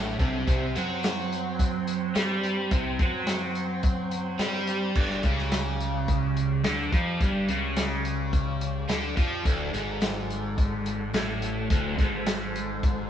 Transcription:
Already playing: fingered electric bass A1, overdriven electric guitar A2, tonewheel organ F#3 D4 F#4 A4
0.19 fingered electric bass C2, overdriven electric guitar C3, kick, closed hi-hat
0.47 fingered electric bass C2, overdriven electric guitar C3, tonewheel organ C4 C5 G5, kick, closed hi-hat
0.75 fingered electric bass F#2, overdriven electric guitar F#3, snare, closed hi-hat
1.03 snare, closed hi-hat, tambourine
1.32 closed hi-hat
1.59 kick, closed hi-hat
1.87 closed hi-hat
2.15 fingered electric bass G2, overdriven electric guitar G3, snare, closed hi-hat, tambourine
2.43 closed hi-hat
2.71 fingered electric bass C2, overdriven electric guitar C3, kick, closed hi-hat
2.99 fingered electric bass F#2, overdriven electric guitar F#3, kick, closed hi-hat
3.27 snare, closed hi-hat, tambourine
3.55 closed hi-hat
3.83 kick, closed hi-hat
4.11 closed hi-hat
4.39 fingered electric bass G2, overdriven electric guitar G3, snare, closed hi-hat, tambourine
4.54 snare
4.67 closed hi-hat
4.95 fingered electric bass G1, overdriven electric guitar G2, tonewheel organ G4 D5, kick, crash
5.10 snare
5.23 fingered electric bass C#2, overdriven electric guitar C#3, kick, closed hi-hat
5.38 snare
5.52 snare, closed hi-hat, tambourine
5.80 closed hi-hat
6.08 kick, closed hi-hat
6.37 closed hi-hat
6.64 fingered electric bass D2, overdriven electric guitar D3, snare, closed hi-hat, tambourine
6.92 fingered electric bass F2, overdriven electric guitar F3, kick, closed hi-hat
7.20 fingered electric bass G1, overdriven electric guitar G2, kick, closed hi-hat
7.48 fingered electric bass C#2, overdriven electric guitar C#3, closed hi-hat
7.76 snare, closed hi-hat, tambourine
8.05 closed hi-hat
8.33 kick, closed hi-hat
8.61 closed hi-hat
8.88 fingered electric bass D2, overdriven electric guitar D3, snare, closed hi-hat, tambourine
9.17 fingered electric bass F2, overdriven electric guitar F3, kick, closed hi-hat
9.45 fingered electric bass D1, overdriven electric guitar D2, tonewheel organ F#4 A4, kick, closed hi-hat
9.73 fingered electric bass G#1, overdriven electric guitar G#2, closed hi-hat
10.01 snare, closed hi-hat, tambourine
10.30 closed hi-hat
10.58 kick, closed hi-hat
10.86 closed hi-hat
11.14 fingered electric bass A1, overdriven electric guitar A2, snare, closed hi-hat, tambourine
11.42 closed hi-hat
11.70 fingered electric bass D1, overdriven electric guitar D2, tonewheel organ C5, kick, closed hi-hat
11.99 fingered electric bass G#1, overdriven electric guitar G#2, kick, snare, closed hi-hat
12.26 snare, closed hi-hat, tambourine
12.56 closed hi-hat
12.83 kick, closed hi-hat

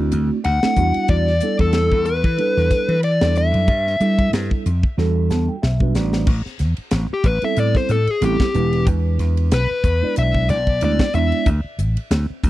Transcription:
Already playing: tine electric piano A3 C4 D4 E4 F#4
0.12 slap bass D2, hi-hat pedal, ride
0.44 slap bass D2, lead electric guitar F#5, flute F#5, ride
0.63 tine electric piano A3 C4 D4 E4 A4, snare
0.76 slap bass E2, tine electric piano G3 B3 D4 E4 F#4, kick, hi-hat pedal, ride
0.94 ride
1.08 slap bass E2, lead electric guitar D5, flute D5, kick, ride
1.27 snare
1.40 tine electric piano G3 B3 D4 E4 A4, hi-hat pedal, ride
1.59 slap bass E2, flute A4, lead electric guitar A4, kick, ride
1.73 snare, ride
1.92 slap bass E2, kick
2.05 lead electric guitar B4, flute B4, hi-hat pedal, ride
2.24 slap bass E3, kick, ride
2.38 tine electric piano G3 B3 D4 E4 A4, ride
2.57 slap bass E2, snare
2.71 kick, snare, hi-hat pedal, ride
2.89 slap bass E3, ride
3.03 flute D5, lead electric guitar D5, ride
3.21 slap bass E2, tine electric piano G3 B3 D4 E4 A4, snare
3.35 flute E5, lead electric guitar E5, hi-hat pedal, ride
3.54 slap bass F#2, ride
3.68 slap bass G2, kick, ride
3.87 snare
4.00 tine electric piano G3 B3 D4 E4 A4, slap bass G3, hi-hat pedal, ride
4.19 kick, ride
4.33 slap bass G2, snare, ride
4.51 kick
4.66 slap bass F2, hi-hat pedal, ride
4.83 kick
4.98 slap bass E2, tine electric piano G3 B3 D4 F#4 A4, snare
5.30 slap bass E2, tine electric piano A5, snare, hi-hat pedal
5.49 tine electric piano G5
5.62 slap bass B1, tine electric piano E5, snare
5.80 tine electric piano G3 B3 D4 F#4 B4, kick
5.95 slap bass A1, tine electric piano D5, snare, hi-hat pedal
6.13 snare
6.27 slap bass A1, kick, crash
6.46 muted slap bass stroke, snare
6.59 slap bass E2, snare, hi-hat pedal, ride
6.77 muted slap bass stroke, ride
6.91 slap bass A1, snare, hi-hat pedal, ride
7.14 lead electric guitar G4
7.24 slap bass A1, lead electric guitar B4, kick, hi-hat pedal, ride
7.42 tine electric piano G3 B3 C4 E4 A4, lead electric guitar E5, ride
7.56 slap bass A2, lead electric guitar D5, hi-hat pedal, ride
7.75 lead electric guitar C5, muted slap bass stroke, kick, snare
7.89 slap bass A2, lead electric guitar A4, hi-hat pedal, ride
8.07 lead electric guitar G#4, muted slap bass stroke, ride
8.21 slap bass A1, tine electric piano G3 B3 C4 E4 A4, lead electric guitar G4, hi-hat pedal, ride
8.40 kick, snare
8.54 slap bass E1, tine electric piano G#3 B3 D4 E4 B4, hi-hat pedal, ride
8.73 ride
8.87 slap bass E2, kick, hi-hat pedal, ride
9.19 slap bass E2, snare, hi-hat pedal, ride
9.37 ride
9.51 slap bass B1, lead electric guitar B4, snare, hi-hat pedal, ride
9.84 slap bass E2, kick, hi-hat pedal, ride
10.02 tine electric piano G#3 B3 D4 E4 D5, muted slap bass stroke
10.16 slap bass B1, lead electric guitar E5, hi-hat pedal, ride
10.34 kick
10.49 slap bass B1, lead electric guitar D5, snare, hi-hat pedal, ride
10.67 kick
10.81 slap bass D2, tine electric piano G#3 B3 D4 E4 D5, lead electric guitar D5, hi-hat pedal, ride
10.99 muted slap bass stroke, kick, snare
11.13 slap bass E2, tine electric piano G#3 B3 D4 E4 D5, lead electric guitar E5, hi-hat pedal, ride
11.32 ride
11.46 slap bass D2, kick, hi-hat pedal, ride
11.64 muted slap bass stroke
11.79 slap bass A1, hi-hat pedal, ride
11.96 muted slap bass stroke, ride
12.11 slap bass D2, snare, hi-hat pedal, ride
12.44 slap bass D2, kick, hi-hat pedal, ride

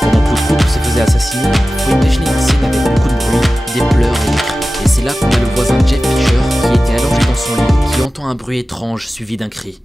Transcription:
Already playing: string section A#4 F5 C6, violin section G5 G6
0.02 fm bass A#1, grand piano D3 F4 A#4 D5 A5, snare, closed hi-hat
0.13 fm bass D2, grand piano D3 F4 A4 D5 A5, string section D4, kick, ride
0.26 snare, closed hi-hat
0.37 clap, open hi-hat, ride
0.42 string section A4 D5
0.49 fm bass D2, grand piano D3 F4 A4 D5 A5, snare, closed hi-hat
0.60 kick, snare, clap, ride
0.73 snare
0.84 open hi-hat, ride
0.97 open hi-hat, ride
1.08 string section G4, kick, ride
1.20 snare, closed hi-hat
1.31 open hi-hat, ride
1.40 fm bass G1, grand piano G3 F4 A#4 D5 G5, string section A5, closed hi-hat
1.55 kick, snare, clap, ride
1.67 snare, closed hi-hat
1.78 string section C4, open hi-hat, ride
1.91 fm bass C2, grand piano C3 D#4 A#4 C5 G5, closed hi-hat
2.02 kick, ride
2.15 snare, closed hi-hat
2.26 fm bass C2, grand piano C3 D#4 A#4 C5 G5, open hi-hat, ride
2.38 snare, closed hi-hat
2.49 kick, snare, clap, ride
2.62 fm bass C2, grand piano C3 D#4 A#4 C5 G5, snare
2.73 open hi-hat, ride
2.85 fm bass A#1, grand piano A#3 F4 A#4 D5 A5, closed hi-hat
2.96 string section A#4, kick, ride
3.09 snare, closed hi-hat
3.20 string section C6, open hi-hat, ride
3.33 fm bass A#1, grand piano A#3 F4 A#4 D5 A5, open hi-hat
3.40 string section F5
3.44 kick, snare, clap, ride
3.56 closed hi-hat, ride
3.67 open hi-hat, ride
3.80 fm bass A#1, grand piano D3 F4 A#4 D5 A5, closed hi-hat
3.91 fm bass D2, grand piano D3 F4 A4 D5 A5, string section D4, kick, ride
4.04 snare, closed hi-hat
4.15 snare, clap, open hi-hat, ride
4.21 snare, ride
4.26 fm bass D2, grand piano D3 F4 A4 D5 A5, string section A4, snare, closed hi-hat, ride
4.33 string section D5, snare, ride
4.38 clap, ride
4.62 snare, open hi-hat, ride
4.74 snare, open hi-hat, ride
4.85 string section G4, violin section D5 D6, kick, ride
4.98 snare, closed hi-hat
5.09 open hi-hat, ride
5.18 fm bass G1, grand piano G3 F4 A#4 D5 G5, string section A5, closed hi-hat
5.33 kick, snare, clap, ride
5.45 snare, closed hi-hat
5.56 string section C4, open hi-hat, ride
5.69 fm bass C2, grand piano C3 D#4 A#4 C5 G5, closed hi-hat
5.80 kick, ride
5.93 snare, closed hi-hat
6.04 fm bass C2, grand piano C3 D#4 A#4 C5 G5, open hi-hat, ride
6.16 snare, closed hi-hat
6.27 kick, snare, clap, ride
6.40 fm bass C2, grand piano C3 D#4 A#4 C5 G5, snare
6.51 open hi-hat, ride
6.63 fm bass A#1, grand piano A#3 F4 A#4 D5 A5, closed hi-hat
6.75 string section A#4, kick, ride
6.87 string section C6, snare, closed hi-hat
6.98 open hi-hat, ride
7.10 fm bass A#1, grand piano A#3 F4 A#4 D5 A5, string section F5, closed hi-hat
7.22 kick, snare, clap, ride
7.34 closed hi-hat, ride
7.45 open hi-hat, ride
7.58 fm bass A#1, grand piano D3 F4 A#4 D5 A5, snare, closed hi-hat
7.69 fm bass D2, grand piano D3 F4 A4 D5 A5, string section D4, kick, ride
7.79 string section A4, snare, closed hi-hat
7.93 clap, open hi-hat, ride
7.99 string section D5

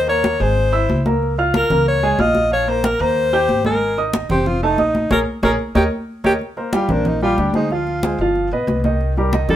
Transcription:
Already playing: upright bass D#2
0.07 grand piano A#3 A#4 A#5, alto saxophone C#5, high conga
0.24 high conga
0.40 upright bass G#1, grand piano G#3 G#4 G#5, alto saxophone C5, high conga
0.57 high conga
0.72 grand piano E4 E5 E6, high conga
0.89 upright bass C#2, high conga
1.05 grand piano A#3 A#4 A#5, high conga
1.22 high conga
1.37 grand piano F4 F5 F6, high conga
1.54 alto saxophone A#4, high conga
1.70 upright bass C#2, grand piano A#3 A#4 A#5, low conga
1.87 alto saxophone C#5, high conga
2.03 grand piano G#3 G#4 G#5, high conga
2.18 upright bass A#1, grand piano F4 F5 F6, alto saxophone D#5, high conga
2.35 high conga
2.51 grand piano F3 F4 F5, alto saxophone C#5, high conga
2.67 grand piano A#3 A#4 A#5, alto saxophone C5, high conga
2.84 alto saxophone A#4, high conga
2.99 upright bass D#2, grand piano A#3 A#4 A#5, alto saxophone C5, high conga
3.17 high conga
3.33 grand piano G4 G5 G6, high conga
3.48 upright bass G#1, high conga
3.65 grand piano G#3 G#4 G#5, alto saxophone A#4, high conga
3.81 high conga
3.97 grand piano D#4 D#5 D#6, high conga
4.13 high conga
4.29 upright bass F1, grand piano C4 C5 C6, alto saxophone G4, low conga
4.46 alto saxophone F4, high conga, low conga
4.63 grand piano A3 A4 A5, alto saxophone D#4, high conga
4.78 upright bass A#1, grand piano D#4 D#5 D#6, high conga
4.95 high conga
5.11 upright bass A#1, grand piano G#4 A#4 C#5, alto saxophone A#4, high conga
5.43 upright bass A#1, grand piano G#4 A#4 C#5, alto saxophone A#4, high conga
5.75 upright bass D#2, alto saxophone G4, grand piano A#4 C#5 D#5, high conga
6.24 upright bass D#2, alto saxophone G4, grand piano A#4 C#5 D#5, high conga
6.41 high conga
6.57 grand piano A#3 A#4 C5, high conga
6.73 grand piano G3 G4 G5, alto saxophone F4, high conga
6.89 upright bass A#1, grand piano A#3 A#4 C5, alto saxophone D4, low conga
7.05 alto saxophone D#4, high conga, low conga
7.21 grand piano G3 G4 G5, alto saxophone F4, high conga
7.37 upright bass D2, alto saxophone D4, high conga
7.54 grand piano G#3 G#4 C5, alto saxophone D#4, high conga
7.70 grand piano F3 F4 F5, alto saxophone F4, high conga
7.87 high conga
8.03 grand piano G#3 G#4 C5, high conga
8.18 upright bass G1, grand piano F3 F4 F5, high conga
8.36 high conga
8.51 upright bass A#1, grand piano B3 B4 D#5, high conga
8.67 upright bass C2, high conga
8.84 grand piano D#3 D#4 D#5, high conga
9.01 high conga
9.17 grand piano G3 G4 A#4, high conga
9.33 grand piano D#3 D#4 D#5, high conga
9.48 upright bass G2, grand piano G3 G4 A#4, alto saxophone A4, low conga

